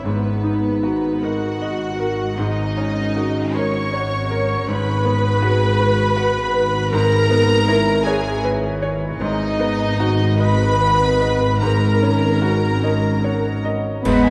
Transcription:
Already playing: B4
0.04 G#1 G#2 B3 B4
0.43 D#4
0.83 F#4 A#5
1.23 F#4 A#4 D#5 F#5
1.62 D#5 F#5
1.99 A#4
2.37 G#2 D#4 D#5
2.77 C#4
3.16 F#4 A#4
3.55 A#4 C#5 C#6
3.94 C#5 F#5
4.30 A#4
4.67 G#1 G#2 B4 B5
5.05 B3
5.42 F#4 G#4
5.80 F#4 B4
6.16 F#4 F#5
6.54 B4
6.92 G#2 A#4 A#5
7.30 B3
7.68 E4 C#5
8.05 G#4 B4 C#5 G#5
8.44 B4 E5
8.82 C#5
9.20 G#1 G#2 D#4 D#5
9.59 B3
9.99 F#4 D#5
10.39 B4 D#5 B5
10.81 B4 F#5
11.21 D#5
11.61 G#2 A#4 A#5
12.02 C#4
12.42 F#4 D#5
12.83 C#5 D#5
13.24 C#5 F#5
13.65 D#5
14.04 G#1 G#2 B3 B4 D#5 F#5 B5, concert bass drum, crash
14.24 G#5

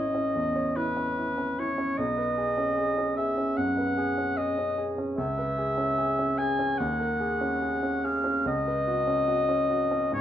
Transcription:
Already playing: A1 C#4 E4 C#5 D#5
0.15 C#4
0.35 E2
0.56 C#5
0.76 E4 B4
0.97 C#4
1.18 E4
1.38 C#4
1.59 E4 C#5
1.78 C#4
1.98 B1 D#5
2.17 B4
2.38 G#4
2.58 C#4
2.77 G#4
2.98 C#4
3.16 G#4 E5
3.37 C#4
3.57 F#2 F#5
3.77 B4
3.98 G#4
4.18 C#4
4.37 G#4 D#5
4.58 C#4
4.78 G#4
4.98 C#4
5.17 C#2 E5
5.38 B4
5.58 G#4
5.78 C#4
5.98 G#4
6.19 C#4
6.38 G#4 G#5
6.59 C#4
6.78 D#2 F#5
7.00 A#4
7.20 G#4
7.41 C#4
7.62 G#4
7.83 C#4
8.04 G#4 F5
8.24 C#4
8.46 C#2 D#5
8.67 B4
8.87 F#4
9.07 C#4
9.28 F#4
9.49 C#4
9.70 F#4
9.91 C#4
10.12 G#2 C#5

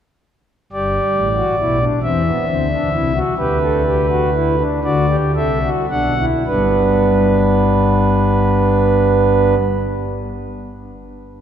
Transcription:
0.73 G1 G2 G4 D5
1.15 A1 A2
1.37 F#4
1.59 B1 B2 E4
1.81 D4
2.02 E2 E3 C4 E5
2.26 B3
2.48 D2 D3 C4
2.70 D4
2.93 C2 C3 E4
3.15 F#4
3.38 D2 D3 G4 B4
3.62 A4
3.86 G4
4.10 F#4
4.34 E4
4.59 D4
4.84 D2 D3 F#4 D5
5.09 G4
5.35 C2 C3 A4 E5
5.63 F#4
5.90 B1 B2 D4 F#5
6.19 E4
6.47 G1 G2 G3 B3 D4 B4

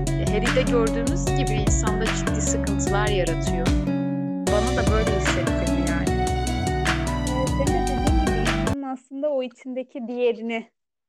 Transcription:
Already playing: F#1 C#5
0.07 C#3 E4, closed hi-hat
0.18 C#2
0.27 F#1 F#3 F#4, closed hi-hat
0.47 C#3 D4, clap, closed hi-hat
0.67 C#3 C#4, closed hi-hat
0.87 C#5, closed hi-hat
1.07 F#1 C#3, closed hi-hat
1.27 F#1 C#3 F#4, closed hi-hat
1.47 C#3, closed hi-hat
1.57 F#1
1.67 C#3 E4, kick, closed hi-hat
1.78 A1
1.87 F#1 F#3 F#4, cross-stick, closed hi-hat
2.07 C#3 E4, clap, closed hi-hat
2.27 C#2 C#3 D4, cross-stick, closed hi-hat
2.47 C#4 C#5, closed hi-hat
2.67 C#3 C#4, closed hi-hat
2.87 F#1 C#3 F#4, closed hi-hat
3.07 E1 C#3, closed hi-hat
3.27 C#3 E4, closed hi-hat
3.38 A1
3.47 F#1 F#3 F#4, closed hi-hat
3.67 D4, kick, snare
3.87 C#4
4.47 B1 B2 D3 F#3 B3 F#4 D5, closed hi-hat, crash
4.67 B2, closed hi-hat
4.78 B1
4.87 B2 E4, kick, closed hi-hat
4.98 F#3
5.07 B1 D3 F#4, cross-stick, closed hi-hat
5.27 B2 E4, clap, closed hi-hat
5.38 B2
5.47 B1 B2 D4 E5, cross-stick, closed hi-hat
5.67 C#4 D4, closed hi-hat
5.87 B2 C#4, closed hi-hat
6.07 B1 B2 F#4 F#5, closed hi-hat
6.27 B1 B2, closed hi-hat
6.47 B2 E4, closed hi-hat
6.58 F#2
6.67 B1 D3 F#4, closed hi-hat
6.87 B2 E4, clap, closed hi-hat
7.07 B2 D4 B5, closed hi-hat
7.27 D4, closed hi-hat
7.47 B1 B2, closed hi-hat
7.67 G1 G2 G3 A3 F#4 G5, closed hi-hat
7.87 G2, closed hi-hat
7.98 G1
8.07 G2 E4, kick, closed hi-hat
8.18 B1
8.27 G1 D3 F#4, cross-stick, closed hi-hat
8.47 G2 E4, clap, closed hi-hat
8.66 D2 G2 D4 A5, cross-stick, closed hi-hat

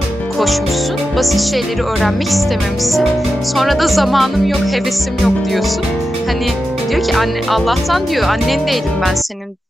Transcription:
Already playing: G3 A#3 D4
0.01 A#2 A#3, kick, cross-stick, closed hi-hat
0.20 G3 A#3 D4
0.33 D4, closed hi-hat
0.45 A#2, kick, cross-stick, closed hi-hat
0.66 D3 G#3 C4 F4, kick, cross-stick, closed hi-hat
0.84 closed hi-hat
0.97 D4, cross-stick, closed hi-hat
1.10 D3 G#3 C4 F4, kick
1.31 D3 G#3, kick, cross-stick, closed hi-hat
1.48 closed hi-hat
1.62 G#3 C4 F4, cross-stick, closed hi-hat
1.74 A2, kick
1.96 G2 F3 B3 D4, kick, cross-stick, closed hi-hat
2.26 G2 D4, cross-stick, closed hi-hat
2.41 F3 B3 D4, kick, closed hi-hat
2.60 A2 D3 B3, kick, cross-stick, closed hi-hat
2.77 F3 B3 D4, closed hi-hat
2.91 B2 D#4, closed hi-hat
3.06 kick, cross-stick, closed hi-hat
3.24 C3 G3 A#3 D4, kick, cross-stick, closed hi-hat
3.41 closed hi-hat
3.55 D#4, cross-stick, closed hi-hat
3.68 C3 G3 A#3 D#4, kick, closed hi-hat
3.89 G2 G3, kick, cross-stick, closed hi-hat
4.06 closed hi-hat
4.20 G3 A#3 D#4, cross-stick, closed hi-hat
4.32 G3, kick, closed hi-hat
4.54 C3 G3 A#3 D#4, kick, cross-stick, closed hi-hat
4.85 cross-stick, closed hi-hat
5.00 G3 A#3 D#4, kick
5.18 G2 G3, kick, cross-stick, closed hi-hat
5.35 G3 A#3 D#4
5.49 A3, closed hi-hat
5.61 D#3, kick, cross-stick, closed hi-hat
5.82 F2 D#3 F3 G#3 A#3 C4, kick, cross-stick, closed hi-hat
6.00 closed hi-hat
6.14 cross-stick, closed hi-hat
6.26 D#3 F3 G#3 C4, kick
6.47 C3 C4, kick, cross-stick, closed hi-hat
6.64 closed hi-hat
6.78 D#3 G#3 A#3 C4, cross-stick, closed hi-hat
6.91 F3, kick
7.11 A#2 F3 G#3 D4, kick, cross-stick, closed hi-hat
7.42 C4, cross-stick, closed hi-hat
7.57 F3 G#3 D4, kick, closed hi-hat
7.76 F2 F3 D4, kick, cross-stick, closed hi-hat
7.93 F3 G#3 D4, closed hi-hat
8.07 closed hi-hat
8.19 A#2, kick, cross-stick, closed hi-hat
8.41 D#3 G3 A#3 D#4, kick, cross-stick, closed hi-hat
8.58 closed hi-hat
8.71 D4, cross-stick, closed hi-hat
8.84 D#3 G3 A#3 D4, kick, closed hi-hat
9.05 A#2, kick, cross-stick, closed hi-hat

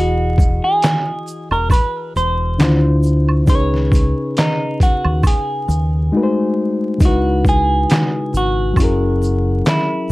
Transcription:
Already playing: E1 E3 E4 F#4 G#4 D#5
0.38 kick, shaker
0.64 G#4
0.82 snare, clap, closed hi-hat, shaker
1.27 shaker
1.51 E1 A#4, high woodblock
1.70 B4, kick, closed hi-hat, high woodblock, shaker
2.16 E1 C5, shaker
2.58 D2 D3 D4 E4 F4, snare, clap, closed hi-hat, shaker
2.63 C5
3.03 shaker
3.06 shaker
3.29 high woodblock
3.43 C#3 C#4, shaker
3.47 C#2 D#4 G#4 C#5, kick, closed hi-hat
3.53 B4
3.74 snare
3.92 kick, closed hi-hat, shaker
3.95 shaker
4.37 D#4, snare, clap, closed hi-hat, shaker
4.80 F#4, kick, closed hi-hat, shaker
5.05 D#2, high woodblock
5.23 G#4, kick, closed hi-hat, high woodblock, shaker
5.68 D#2, shaker
5.70 shaker
6.12 G#3 A3 D#4 F#4
6.17 B4
6.23 C5
6.98 C#2 C#3 G#3 D#4, kick, closed hi-hat, shaker
7.03 E4 F#4 B4
7.45 kick, shaker
7.48 G#4, shaker
7.90 snare, clap, closed hi-hat, shaker
8.34 G#1 F#4, shaker
8.74 F#1 F#3 C#4, kick, high woodblock, shaker
8.79 E4 G#4, closed hi-hat
8.84 A#4
9.22 shaker
9.66 E4, snare, clap, closed hi-hat, shaker

